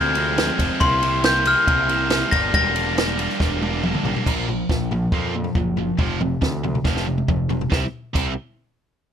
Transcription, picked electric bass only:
0.00 0.49 D2 loud
0.58 0.68 F1 medium
0.81 1.54 C2 loud
1.68 2.22 C2 loud
2.32 2.50 G1 medium
2.53 3.27 E1 loud
3.40 3.95 E1 loud
4.03 4.13 A1 medium
4.26 4.63 A#1 loud
4.69 5.06 A#1 medium
5.12 5.49 F2 medium
5.55 5.92 F#1 medium
5.99 6.36 F1 medium
6.42 6.79 D2 medium
6.84 7.21 F1 medium
7.28 7.65 F1 medium
7.72 7.84 C2 medium
8.15 8.35 C2 loud

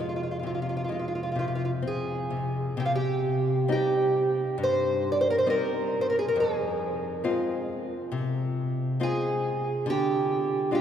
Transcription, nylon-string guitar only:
0.00 2.72 F2 medium
0.00 0.42 G#3 soft
0.43 0.87 C3 soft
0.89 1.34 G#3 soft
1.35 1.81 C3 soft
1.82 2.29 C4 soft
2.30 2.75 C3 soft
2.77 3.65 C3 medium
3.68 4.40 G3 soft
3.68 4.40 C4 soft
3.68 4.40 D#4 soft
4.58 5.44 G2 medium
5.46 6.18 G3 soft
5.46 6.18 C4 soft
5.46 6.18 D#4 medium
6.36 7.22 F2 medium
7.24 7.95 G#3 soft
7.24 7.95 C4 soft
7.24 7.95 F4 soft
8.12 8.98 C3 medium
9.00 9.69 G#3 soft
9.00 9.70 C4 soft
9.00 9.70 F4 medium
9.86 10.69 D3 medium
10.71 10.81 G#3 soft
10.71 10.81 D4 soft
10.71 10.81 F4 medium

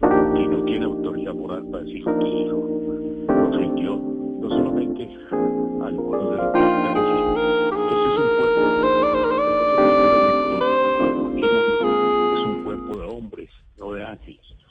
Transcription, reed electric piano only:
0.03 1.56 F3 medium
0.03 1.56 A#3 medium
0.03 1.56 D4 loud
0.03 1.57 D#4 medium
0.03 0.12 F#4 medium
0.11 1.60 G4 loud
2.06 3.21 F3 medium
2.06 3.21 A#3 medium
2.06 3.21 D4 medium
2.06 3.22 D#4 medium
2.06 3.22 A#4 medium
3.29 4.43 F2 loud
3.29 4.43 D#3 medium
3.29 4.43 A3 medium
3.29 4.43 C4 medium
3.29 4.44 D4 medium
3.29 4.44 G4 loud
4.50 4.90 F2 medium
4.50 4.90 D#3 medium
4.50 4.91 A3 medium
4.50 4.91 C4 medium
4.50 4.91 D4 medium
4.50 4.91 F4 medium
5.31 6.46 F3 medium
5.31 6.46 A#3 medium
5.31 6.46 C4 medium
5.31 6.46 D4 medium
5.31 5.72 G#4 medium
5.98 6.12 F4 soft
5.98 6.12 A#4 soft
6.13 6.37 G#4 medium
6.13 6.37 D5 medium
6.38 6.77 C5 medium
6.38 6.76 F5 medium
6.54 8.06 F3 medium
6.54 8.06 A#3 medium
6.54 8.06 D4 medium
6.54 8.07 D#4 medium
6.54 8.07 G5 medium
8.56 9.70 F3 medium
8.56 9.70 A#3 medium
8.56 9.70 D4 medium
8.56 9.71 D#4 medium
8.56 8.64 G#4 medium
8.64 9.74 A#4 medium
9.77 10.91 F2 medium
9.77 10.91 D#3 medium
9.77 10.92 A3 medium
9.77 10.92 C4 medium
9.77 10.92 D4 medium
9.77 10.92 G4 loud
10.99 11.39 F2 medium
10.99 11.39 D#3 medium
10.99 11.39 A3 medium
10.99 11.40 C4 medium
10.99 11.40 D4 medium
10.99 11.40 F4 medium
11.80 12.94 D3 medium
11.80 12.94 G#3 medium
11.80 12.94 A#3 medium
11.80 12.94 C4 medium
11.80 12.94 F4 medium

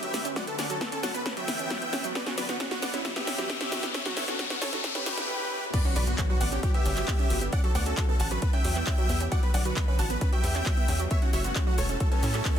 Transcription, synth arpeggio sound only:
0.03 0.12 F#3 loud
0.14 0.20 B3 medium
0.25 0.34 C#4 medium
0.36 0.46 F#3 loud
0.47 0.54 B3 medium
0.59 0.68 C#4 medium
0.70 0.79 F#3 loud
0.81 0.87 B3 medium
0.92 1.02 C#4 medium
1.03 1.13 F#3 loud
1.14 1.21 B3 medium
1.26 1.35 C#4 medium
1.37 1.46 F#3 loud
1.48 1.54 B3 medium
1.59 1.69 C#4 medium
1.71 1.80 F#3 loud
1.82 1.88 B3 medium
1.93 2.02 C#4 medium
2.04 2.14 F#3 loud
2.15 2.22 B3 medium
2.27 2.36 C#4 medium
2.38 2.47 F#3 loud
2.49 2.55 B3 medium
2.60 2.70 C#4 medium
2.71 2.81 F#3 loud
2.83 2.89 B3 medium
2.94 3.03 C#4 medium
3.05 3.14 F#3 loud
3.16 3.22 B3 medium
3.27 3.37 C#4 medium
3.38 3.48 F#3 loud
3.50 3.56 B3 medium
3.61 3.70 C#4 medium
3.72 3.82 F#3 loud
3.83 3.90 B3 medium
3.94 4.04 C#4 medium
4.06 4.15 F#3 loud
4.17 4.23 B3 medium
4.28 4.37 C#4 medium
4.39 4.49 F#3 loud
4.50 4.57 B3 medium
4.62 4.71 C#4 medium
4.73 4.82 F#3 loud
4.84 4.90 B3 medium
4.95 5.05 C#4 medium
5.07 5.16 F#3 loud
5.18 5.24 B3 medium
5.74 5.80 B3 medium
5.85 5.94 C#4 medium
5.96 6.05 F#3 loud
6.07 6.14 B3 medium
6.18 6.28 C#4 medium
6.30 6.39 F#3 loud
6.41 6.47 B3 medium
6.52 6.61 C#4 medium
6.63 6.73 F#3 loud
6.74 6.81 B3 medium
6.86 6.95 C#4 medium
6.97 7.06 F#3 loud
7.08 7.14 B3 medium
7.19 7.29 C#4 medium
7.30 7.40 F#3 loud
7.41 7.48 B3 medium
7.53 7.62 C#4 medium
7.64 7.73 F#3 loud
7.75 7.81 B3 medium
7.86 7.96 C#4 medium
7.97 8.07 F#3 loud
8.09 8.15 B3 medium
8.20 8.29 C#4 medium
8.31 8.41 F#3 loud
8.42 8.49 B3 medium
8.54 8.63 C#4 medium
8.65 8.74 F#3 loud
8.76 8.82 B3 medium
8.87 8.96 C#4 medium
8.98 9.08 F#3 loud
9.09 9.16 B3 medium
9.21 9.30 C#4 medium
9.32 9.41 F#3 loud
9.43 9.49 B3 medium
9.54 9.64 C#4 medium
9.65 9.75 F#3 loud
9.77 9.83 B3 medium
9.88 9.97 C#4 medium
9.99 10.08 F#3 loud
10.10 10.16 B3 medium
10.21 10.31 C#4 medium
10.33 10.42 F#3 loud
10.44 10.50 B3 medium
10.55 10.64 C#4 medium
10.66 10.76 F#3 loud
10.77 10.84 B3 medium
10.89 10.98 C#4 medium
11.00 11.09 F#3 loud
11.11 11.17 B3 medium
11.22 11.32 C#4 medium
11.33 11.43 F#3 loud
11.45 11.51 B3 medium
11.56 11.65 C#4 medium
11.67 11.76 F#3 loud
11.78 11.84 B3 medium
11.89 11.99 C#4 medium
12.00 12.10 F#3 loud
12.12 12.18 B3 medium
12.23 12.32 C#4 medium
12.34 12.44 F#3 loud
12.45 12.52 B3 medium

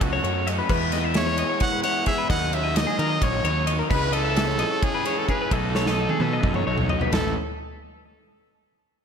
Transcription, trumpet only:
0.03 0.53 F#4 medium
1.17 1.59 C#5 loud
1.62 1.82 F#5 loud
1.83 2.05 F#5 loud
2.07 2.29 E5 loud
2.30 2.56 F#5 loud
2.54 2.79 E5 loud
2.77 3.25 D#5 loud
3.23 3.74 C#5 loud
3.93 4.15 B4 loud
4.14 4.85 A4 loud
4.84 5.20 G#4 loud
5.19 5.29 A4 medium
5.29 5.55 B4 medium
5.53 6.91 A4 medium
7.12 7.35 A4 medium

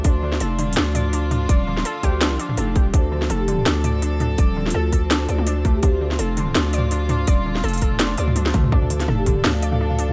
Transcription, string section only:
0.00 8.68 F3 medium
0.00 2.90 D4 medium
0.05 2.93 F4 medium
2.94 8.68 C4 medium
2.94 5.82 A4 medium
5.83 8.71 F4 medium
8.72 10.12 F3 medium
8.72 10.12 D4 medium
8.72 10.12 A4 medium

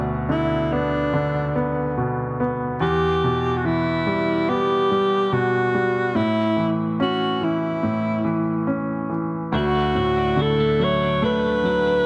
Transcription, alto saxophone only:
0.31 0.74 E4 medium
0.73 1.98 D4 medium
2.81 3.59 G4 medium
3.57 3.67 F#4 medium
3.66 4.51 E4 medium
4.49 5.34 G4 medium
5.33 6.18 F#4 medium
6.16 6.73 E4 medium
7.02 7.46 F#4 medium
7.44 8.70 E4 medium
9.57 10.43 F#4 medium
10.41 10.85 A4 medium
10.84 11.24 C#5 medium
11.25 12.05 B4 loud

